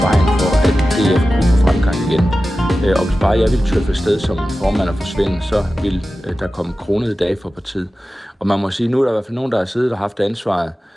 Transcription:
Already playing: analog synth pad G#3 A#3 C4 D#4 G4, string section G#3 G5 C6
0.02 closed hi-hat, low conga, cabasa, shaker
0.13 analog synth bass D#2, kick, closed hi-hat, cabasa, shaker
0.28 clean electric guitar G#4, shaker
0.38 clean electric guitar D#3, analog synth pad G#3 A#3 C4 D#4 G5, open hi-hat, cabasa, shaker
0.53 analog synth bass G#1, clean electric guitar D#4, open hi-hat, cabasa, shaker
0.64 clean electric guitar G#3, kick, snare, closed hi-hat, cabasa, shaker
0.79 finger snap, closed hi-hat, low conga, shaker
0.90 clean electric guitar G#3, open hi-hat, cabasa, shaker
1.04 analog synth bass G#2, clean electric guitar G3, closed hi-hat, low conga, cabasa, shaker
1.15 analog synth pad F3 A#3 C4 D4 A4, clean electric guitar A#3, kick, cabasa
1.30 clean electric guitar A#3
1.41 analog synth bass A#1, clean electric guitar F3, open hi-hat, high bongo, cabasa
1.55 high conga, cabasa
1.67 clean electric guitar A#3, kick, snare, cabasa
1.81 analog synth bass A#1
1.92 clean electric guitar A#2, analog synth pad F3 A#3 C4 D4 A5, open hi-hat, cabasa
2.07 low conga, cabasa
2.18 analog synth bass F2, kick, cabasa
2.33 clean electric guitar A#4, high conga
2.44 clean electric guitar F3, open hi-hat, cabasa
2.58 analog synth bass A#1, clean electric guitar F4, cabasa
2.70 clean electric guitar A#3, kick, snare, cabasa
2.96 clean electric guitar F3, open hi-hat, high conga, cabasa
3.09 analog synth bass F1, clean electric guitar D#3, cabasa
3.20 analog synth pad F3 A3 C4 D#4 G4, clean electric guitar F3, kick, cabasa
3.35 clean electric guitar F3
3.46 analog synth bass F1, clean electric guitar C3, open hi-hat, high bongo, cabasa
3.62 high conga, cabasa
3.72 clean electric guitar F3, kick, snare, cabasa
3.86 analog synth bass F1, high bongo
3.97 clean electric guitar F2, analog synth pad F3 A3 C4 D#4 G4, open hi-hat, cabasa
4.12 low conga, cabasa
4.24 analog synth bass C2, kick, cabasa
4.38 clean electric guitar F4, high conga
4.49 clean electric guitar C3, open hi-hat, cabasa
4.63 analog synth bass F1, clean electric guitar C4, open hi-hat, cabasa
4.75 clean electric guitar F3, kick, snare, cabasa
4.90 low conga
5.00 clean electric guitar D#4, open hi-hat, high conga, cabasa
5.14 analog synth bass D#1, clean electric guitar D4, low conga, cabasa
5.25 analog synth pad D#3 F3 A#3 G4 D5, clean electric guitar D#4, kick
5.41 clean electric guitar D#4
5.52 analog synth bass D#1, clean electric guitar A#3, open hi-hat
5.78 clean electric guitar D#4, kick, snare
5.92 analog synth bass D#1
6.02 clean electric guitar D#3, analog synth pad F3 A#3 D#4 G4, open hi-hat
6.29 analog synth bass A#1, kick
6.43 clean electric guitar D#5
6.54 clean electric guitar A#3, open hi-hat
6.69 analog synth bass D#1, clean electric guitar A#4
6.80 clean electric guitar D#4, kick, snare
7.05 clean electric guitar D#4, open hi-hat
7.20 analog synth bass D#1, clean electric guitar D4
7.30 analog synth pad G#3 A#3 C4 D#4 G4, clean electric guitar G#3, kick
7.46 clean electric guitar G#3
7.57 analog synth bass G#1, clean electric guitar D#3, open hi-hat
7.82 clean electric guitar G#3, kick, snare
7.97 analog synth bass G#1, snare
8.07 clean electric guitar G#2, analog synth pad G#3 A#3 C4 D#4 G5, open hi-hat
8.34 analog synth bass D#1, kick
8.48 clean electric guitar G#4
8.59 clean electric guitar D#3, open hi-hat
8.74 analog synth bass G#2, clean electric guitar D#4, open hi-hat
8.85 clean electric guitar G#3, kick, snare
9.11 clean electric guitar G#3, open hi-hat
9.25 analog synth bass G#1, clean electric guitar G3

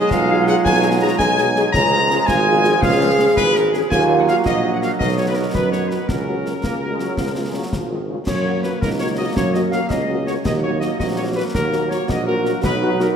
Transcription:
Already playing: trombone section F#3 G#3
0.10 tuba B1, euphonium F4, flute section F5, trumpet section F5, concert bass drum, snare
0.28 french horn section F#3 D#4 G#4
0.47 french horn section F#3 D#4 G#4, flute section F#5, trumpet section F#5, snare
0.64 tuba B1, flute section G#5, trumpet section G#5, concert bass drum, snare
0.83 french horn section F#3 D#4 G#4
1.01 french horn section F#3 D#4 G#4, trumpet section A#5, flute section A#5
1.18 tuba B1, euphonium D#4, trumpet section G#5, flute section G#5, concert bass drum, snare
1.38 french horn section F#3 D#4 G#4, snare
1.56 french horn section F#3 D#4 G#4, snare
1.72 tuba C#2, trombone section F3 G#3, euphonium C#4, trumpet section A#5, flute section A#5, concert bass drum, snare
1.92 french horn section F3 C#4 G#4
2.10 french horn section F3 C#4 G#4, snare
2.26 tuba G#1, euphonium F4, trumpet section G#5, flute section G#5, concert bass drum, snare
2.47 french horn section F3 C#4 G#4, euphonium F4
2.64 french horn section F3 C#4 G#4, euphonium F#4, snare
2.81 tuba C#2, euphonium G#4, trumpet section F5, flute section F5, concert bass drum, snare
3.01 french horn section F3 C#4 G#4
3.20 french horn section F3 C#4 G#4
3.36 tuba G#1, trumpet section B4, flute section B4, concert bass drum, snare
3.55 french horn section F3 C#4 G#4, trumpet section A#4, flute section A#4, snare
3.73 french horn section F3 C#4 G#4, trumpet section G#4, flute section G#4, snare
3.90 tuba D#2, trombone section F#3 A#3, euphonium F4, trumpet section G#5, flute section G#5, concert bass drum, snare, crash
4.10 french horn section F#3 A#3 F#4
4.18 trumpet section F#5, flute section F#5
4.28 french horn section F#3 A#3 F#4, flute section F5, trumpet section F5, snare
4.44 tuba A#1, trumpet section D#5, flute section D#5, concert bass drum, snare
4.63 french horn section F#3 A#3 F#4
4.73 flute section F#5, trumpet section F#5
4.81 french horn section F#3 A#3 F#4, trumpet section F5, flute section F5, snare
4.99 tuba B1, trombone section B3, euphonium D#4, trumpet section D#5, flute section D#5, concert bass drum, snare
5.18 french horn section F#3 B3 F#4, flute section C#5, trumpet section C#5
5.28 trumpet section B4, flute section B4
5.35 french horn section F#3 B3 F#4, trumpet section A#4, flute section A#4
5.54 tuba F#2, trumpet section B4, flute section B4, concert bass drum, snare
5.71 french horn section F#3 B3 F#4, trumpet section C#5, flute section C#5, snare
5.89 french horn section F#3 B3 F#4, trumpet section B4, flute section B4, snare
6.08 tuba C#2, trombone section F#3 C#4, euphonium C#4, trumpet section A#4, flute section A#4, concert bass drum, snare
6.28 french horn section F#3 A#3 F#4
6.45 french horn section F#3 A#3 F#4, snare
6.63 tuba C#2, trombone section A#3, concert bass drum, snare
6.82 french horn section F#3 A#3 F#4
6.91 trombone section G#3
6.99 trombone section F#3, french horn section F#3 A#3 F#4, snare
7.17 tuba C#2, trombone section F3, concert bass drum, snare
7.36 french horn section G#3 C#4 F4
7.44 trombone section G#3
7.54 trombone section F#3, french horn section G#3 C#4 F4
7.72 tuba G#1, trombone section F3, concert bass drum, snare
7.90 trombone section D#3, french horn section G#3 C#4 F4
8.09 trombone section C#3, french horn section G#3 C#4 F4
8.26 tuba F#2, trombone section F#3 A#3, flute section C#5, trumpet section C#5, concert bass drum, snare, crash
8.45 french horn section F#3 A#3 F#4
8.63 french horn section F#3 A#3 F#4, flute section B4, trumpet section B4, snare
8.81 tuba C#2, euphonium D#4, flute section A#4, trumpet section A#4, concert bass drum, snare
8.99 french horn section F#3 A#3 F#4, flute section C#5, trumpet section C#5
9.17 french horn section F#3 A#3 F#4, flute section D#5, trumpet section D#5
9.34 tuba F#2, euphonium C#4, flute section C#5, trumpet section C#5, concert bass drum, snare
9.53 french horn section F#3 A#3 F#4, flute section D#5, trumpet section D#5, snare
9.70 french horn section F#3 A#3 F#4, flute section F5, trumpet section F5, snare
9.89 tuba C#2, euphonium C#4, flute section D#5, trumpet section D#5, concert bass drum, snare
10.08 french horn section F#3 A#3 F#4
10.26 french horn section F#3 A#3 F#4, trumpet section C#5, flute section C#5, snare
10.45 tuba D#2, trombone section F#3 A#3, euphonium D#4, flute section D#5, trumpet section D#5, concert bass drum, snare, crash
10.62 french horn section F#3 A#3 F#4, trumpet section C#5, flute section C#5
10.80 french horn section F#3 A#3 F#4, trumpet section D#5, flute section D#5, snare
10.99 tuba A#1, euphonium F#4, flute section D#5, trumpet section D#5, concert bass drum, snare
11.17 french horn section F#3 A#3 F#4, trumpet section C#5, flute section C#5
11.36 french horn section F#3 A#3 F#4, trumpet section B4, flute section B4
11.53 tuba D#2, euphonium F#4, trumpet section A#4, flute section A#4, concert bass drum, snare
11.72 french horn section F#3 A#3 F#4, snare
11.90 french horn section F#3 A#3 F#4, flute section C#5, trumpet section C#5, snare
12.08 tuba A#1, trumpet section D#5, flute section D#5, concert bass drum, snare
12.26 french horn section F#3 A#3 F#4, trumpet section A#4, flute section A#4
12.45 french horn section F#3 A#3 F#4, snare
12.62 tuba B1, trombone section F#3 D#4, flute section B4, trumpet section B4, concert bass drum, snare, crash
12.81 french horn section F#3 D#4 F#4
12.99 french horn section F#3 D#4 F#4, flute section A#4, trumpet section A#4, snare

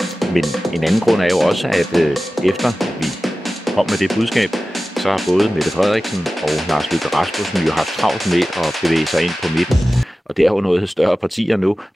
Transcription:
0.00 cross-stick, snare, open hi-hat
0.11 closed hi-hat
0.22 kick, snare, closed hi-hat
0.43 cross-stick, open hi-hat
0.54 cross-stick, snare, closed hi-hat
0.65 kick, closed hi-hat
0.76 closed hi-hat
0.87 snare, open hi-hat
0.97 closed hi-hat
1.08 kick, snare, closed hi-hat
1.30 open hi-hat
1.41 snare, closed hi-hat
1.51 kick, closed hi-hat
1.73 cross-stick, snare, open hi-hat
1.84 closed hi-hat
1.94 kick, snare, closed hi-hat
2.16 cross-stick, open hi-hat
2.27 closed hi-hat
2.38 kick, closed hi-hat
2.48 cross-stick, closed hi-hat
2.59 snare, open hi-hat
2.70 closed hi-hat
2.81 kick, snare, closed hi-hat
3.02 snare, open hi-hat
3.13 closed hi-hat
3.24 kick, snare, closed hi-hat
3.45 snare, open hi-hat
3.56 closed hi-hat
3.67 kick, snare, closed hi-hat
3.89 snare, open hi-hat
3.99 closed hi-hat
4.10 kick, snare, closed hi-hat
4.21 closed hi-hat
4.32 snare, open hi-hat
4.42 closed hi-hat
4.53 kick, snare, closed hi-hat
4.75 snare, open hi-hat
4.86 closed hi-hat
4.96 kick, snare, closed hi-hat
5.18 snare, open hi-hat
5.29 closed hi-hat
5.40 kick, snare, closed hi-hat
5.61 snare, open hi-hat
5.72 closed hi-hat
5.83 kick, snare, closed hi-hat
5.94 closed hi-hat
6.04 snare, open hi-hat
6.15 closed hi-hat
6.26 kick, snare, closed hi-hat
6.37 snare
6.48 snare, open hi-hat
6.58 snare, closed hi-hat
6.69 kick, snare, closed hi-hat
6.80 snare
6.91 snare, open hi-hat
7.02 snare, closed hi-hat
7.12 kick, snare, closed hi-hat
7.23 snare
7.34 snare, open hi-hat
7.45 snare, closed hi-hat
7.56 kick, snare, closed hi-hat
7.66 snare, closed hi-hat
7.77 snare, open hi-hat
7.88 snare, closed hi-hat
7.99 kick, snare, closed hi-hat
8.09 snare, closed hi-hat
8.20 snare, open hi-hat
8.31 snare, closed hi-hat
8.42 kick, snare, closed hi-hat
8.53 snare, closed hi-hat
8.63 snare, open hi-hat
8.74 snare, closed hi-hat
8.85 kick, snare, closed hi-hat
8.96 snare, closed hi-hat
9.07 snare, open hi-hat
9.17 snare, closed hi-hat
9.28 snare
9.43 snare
9.57 snare
9.71 kick, closed hi-hat, crash
9.82 analog synth bass B1, closed hi-hat
9.93 analog synth bass B1, open hi-hat

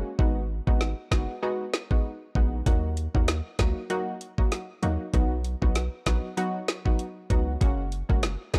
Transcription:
Already playing: synth stab G#3 A#3 C#4 F#4
0.19 808-style bass G#1, synth stab G#3 B3 D#4 F#4, kick
0.67 808-style bass G#1, synth stab G#3 B3 D#4 F#4, kick
0.81 snare
1.11 808-style bass F#1, synth stab G#3 B3 D#4 F#4, kick, snare
1.42 synth stab G#3 B3 D#4 F#4
1.74 snare
1.91 synth stab G#3 B3 D#4 F#4, kick
2.35 808-style bass A#1, synth stab G#3 B3 D#4 F#4, kick
2.66 808-style bass D#2, synth stab F#3 A#3 D#4 F#4, kick, closed hi-hat
2.97 closed hi-hat
3.14 808-style bass D#2, synth stab F#3 A#3 D#4 F#4, kick
3.28 snare, closed hi-hat
3.59 808-style bass C#2, synth stab F#3 A#3 D#4 F#4, kick, snare, closed hi-hat
3.90 synth stab F#3 A#3 D#4 F#4, closed hi-hat
4.21 closed hi-hat
4.38 synth stab F#3 A#3 D#4 F#4, kick
4.52 snare, closed hi-hat
4.82 808-style bass D#2, synth stab F#3 A#3 D#4 F#4, closed hi-hat
5.13 808-style bass B1, synth stab F#3 B3 D#4 F#4, kick, closed hi-hat
5.44 closed hi-hat
5.62 808-style bass B1, synth stab F#3 B3 D#4 F#4, kick
5.75 snare, closed hi-hat
6.06 808-style bass A#1, synth stab F#3 B3 D#4 F#4, kick, snare, closed hi-hat
6.37 synth stab F#3 B3 D#4 F#4, closed hi-hat
6.68 snare, closed hi-hat
6.85 synth stab F#3 B3 D#4 F#4, kick
6.99 closed hi-hat
7.30 808-style bass C#2, synth stab F#3 B3 D#4 F#4, kick, closed hi-hat
7.61 808-style bass F#1, synth stab G#3 A#3 C#4 F#4, kick, closed hi-hat
7.92 closed hi-hat
8.09 808-style bass F#1, synth stab G#3 A#3 C#4 F#4, kick
8.23 snare, closed hi-hat
8.53 808-style bass F1, synth stab G#3 A#3 C#4 F#4, kick, snare, closed hi-hat

